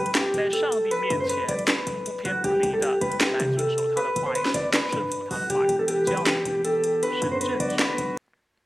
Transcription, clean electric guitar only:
0.00 0.10 B4 medium
0.15 0.51 G4 medium
0.53 0.89 A4 medium
0.91 1.19 B4 loud
1.20 1.27 C5 medium
1.29 1.44 B4 medium
1.49 1.63 D5 medium
1.68 2.22 B4 medium
2.25 2.39 F#4 medium
2.44 2.72 G4 loud
2.73 2.80 A4 medium
2.82 2.97 G4 medium
3.01 3.16 B4 medium
3.20 3.56 G4 medium
3.59 3.95 A4 medium
3.97 4.24 B4 loud
4.26 4.33 C5 medium
4.35 4.50 B4 medium
4.55 4.69 D5 medium
4.73 5.27 B4 medium
5.31 5.45 F#4 medium
5.50 5.77 G4 loud
5.79 5.86 A4 medium
5.88 6.02 G4 medium
6.07 6.22 B4 medium
6.26 6.62 G4 medium
6.65 7.01 A4 medium
7.03 7.30 B4 loud
7.32 7.39 C5 medium
7.41 7.55 B4 medium
7.60 7.75 D5 medium
7.79 8.18 B4 medium

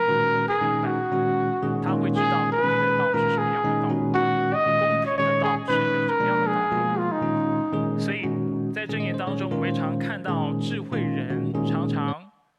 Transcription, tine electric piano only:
0.08 0.45 A#2 medium
0.08 0.46 D#3 medium
0.08 0.46 G#3 medium
0.08 0.46 C#4 medium
0.08 0.46 F#4 medium
0.61 0.98 A#2 medium
0.61 0.98 D#3 medium
0.61 0.97 G#3 medium
0.61 0.97 C#4 medium
0.61 0.98 D#4 medium
1.11 1.48 A#2 medium
1.11 1.48 D#3 medium
1.11 1.49 G#3 medium
1.11 1.48 C#4 medium
1.11 1.49 F#4 medium
1.62 1.86 A#2 medium
1.62 1.87 D#3 medium
1.62 1.86 G#3 medium
1.62 1.86 C#4 medium
1.62 1.88 G#4 medium
1.87 2.49 A#2 medium
1.87 2.49 D#3 medium
1.87 2.49 G#3 medium
1.87 2.49 C#4 medium
1.87 2.49 F4 loud
2.63 3.00 A#2 medium
2.63 3.01 D#3 medium
2.63 3.01 G#3 medium
2.63 3.01 C#4 medium
2.63 3.01 G#4 medium
3.14 3.51 A#2 medium
3.14 3.51 D#3 medium
3.14 3.51 G#3 medium
3.14 3.51 C#4 medium
3.14 3.51 F4 medium
3.64 3.88 A#2 medium
3.64 3.88 D#3 medium
3.64 3.88 G#3 medium
3.64 3.89 C#4 medium
3.64 3.90 D#4 medium
3.89 4.52 A#2 medium
3.89 4.52 D#3 medium
3.89 4.52 G#3 medium
3.89 4.52 C#4 medium
3.89 4.52 F#4 medium
4.66 5.04 A#2 medium
4.66 5.04 D#3 medium
4.66 5.04 G#3 medium
4.66 5.04 C#4 medium
4.66 5.04 F4 medium
5.18 5.56 A#2 medium
5.18 5.55 D#3 medium
5.18 5.55 G#3 medium
5.18 5.55 C#4 medium
5.18 5.56 G#4 medium
5.69 6.06 A#2 medium
5.69 6.07 D#3 medium
5.69 6.06 G#3 medium
5.69 6.07 C#4 medium
5.69 6.07 D#4 medium
6.20 6.57 B2 medium
6.20 6.57 F3 medium
6.20 6.57 G#3 medium
6.20 6.57 A#3 medium
6.20 6.57 D4 medium
6.71 7.08 B2 medium
6.71 7.08 F3 medium
6.71 7.08 G#3 medium
6.71 7.08 A#3 medium
6.71 7.09 F4 medium
7.22 7.59 A#2 medium
7.22 7.59 D#3 medium
7.22 7.59 G#3 medium
7.22 7.59 C#4 medium
7.22 7.59 F4 medium
7.73 8.10 A#2 medium
7.73 8.10 D#3 medium
7.73 8.10 G#3 medium
7.73 8.10 C#4 medium
7.73 8.10 G#4 loud
8.23 8.70 A#2 medium
8.23 8.70 D#3 medium
8.23 8.70 G#3 medium
8.23 8.70 C#4 medium
8.23 8.69 F#4 medium
8.89 9.16 A#2 medium
8.89 9.16 D#3 medium
8.89 9.16 G#3 medium
8.89 9.16 C#4 medium
8.89 9.16 G#4 medium
9.00 9.14 D#5 medium
9.14 9.26 C5 medium
9.26 9.45 A#2 medium
9.26 9.45 D#3 medium
9.26 9.45 G#3 medium
9.26 9.45 C#4 medium
9.26 9.45 G#4 medium
9.26 9.40 C#5 medium
9.41 9.50 F4 soft
9.51 10.06 A#2 medium
9.51 10.06 D#3 medium
9.51 10.06 G#3 medium
9.51 10.06 C#4 medium
9.51 10.06 F4 medium
9.51 9.65 A#4 medium
9.67 10.90 C5 medium
10.27 10.74 A#2 medium
10.27 10.74 D#3 medium
10.27 10.74 G#3 medium
10.27 10.74 C#4 medium
10.27 10.74 G#4 medium
10.91 11.19 A#2 medium
10.91 11.20 D#3 medium
10.91 11.20 G#3 medium
10.91 11.20 C#4 medium
10.91 11.20 F4 medium
11.30 11.49 A#2 medium
11.30 11.49 D#3 medium
11.30 11.49 G#3 medium
11.30 11.49 C#4 medium
11.30 11.49 F#4 medium
11.54 12.10 A#2 medium
11.54 12.09 D#3 medium
11.54 12.10 G#3 medium
11.54 12.10 C#4 medium
11.54 12.10 G#4 loud
12.08 12.14 C#5 medium

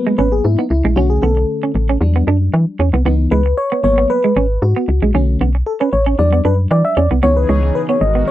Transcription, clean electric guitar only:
0.07 0.14 G#3 medium
0.19 0.27 C#4 medium
0.59 0.66 B3 medium
0.71 muted clean electric guitar stroke soft
0.85 0.92 G#3 medium
0.97 1.06 C#4 medium
1.23 1.32 B3 medium
1.37 muted clean electric guitar stroke soft
1.63 1.71 C#4 medium
1.75 muted clean electric guitar stroke soft
1.89 1.97 C#4 medium
2.02 muted clean electric guitar stroke soft
2.16 2.23 B3 medium
2.28 2.36 D4 medium
2.54 muted clean electric guitar stroke soft
2.80 2.88 C#4 medium
2.94 3.01 B3 medium
3.06 3.15 B3 loud
3.32 3.40 G#3 medium
3.46 muted clean electric guitar stroke soft
3.72 3.79 B3 medium
3.84 muted clean electric guitar stroke soft
3.98 4.05 B3 medium
4.10 muted clean electric guitar stroke soft
4.24 4.32 G#3 medium
4.37 4.45 C#4 medium
4.76 4.84 B3 medium
4.89 muted clean electric guitar stroke soft
5.03 5.10 G#3 medium
5.15 5.23 C#4 medium
5.41 5.49 B3 medium
5.55 muted clean electric guitar stroke soft
5.81 5.88 C#4 medium
5.93 muted clean electric guitar stroke soft
6.06 6.14 C#4 medium
6.19 muted clean electric guitar stroke soft
6.33 6.40 B3 medium
6.45 6.53 D4 medium
6.71 muted clean electric guitar stroke soft
6.97 7.05 C#4 medium
7.11 7.18 B3 medium
7.23 7.31 B3 medium
7.49 7.58 G#3 medium
7.63 muted clean electric guitar stroke soft
7.89 7.97 B3 medium
8.01 muted clean electric guitar stroke soft
8.15 8.23 B3 medium

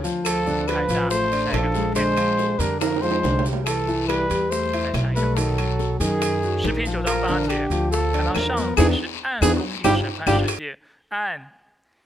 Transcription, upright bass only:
0.00 0.83 D2 medium
0.89 1.49 A1 medium
1.52 2.53 A#1 medium
2.59 3.19 F2 medium
3.23 4.24 C2 medium
4.30 4.90 E2 medium
4.94 5.94 B1 medium
6.00 6.60 F#2 medium
6.64 7.65 A#1 medium
7.70 8.31 D2 medium
8.34 8.75 E2 medium
8.78 8.94 E2 loud
9.41 9.57 E2 medium
9.84 10.00 G1 medium
10.26 10.43 G1 medium

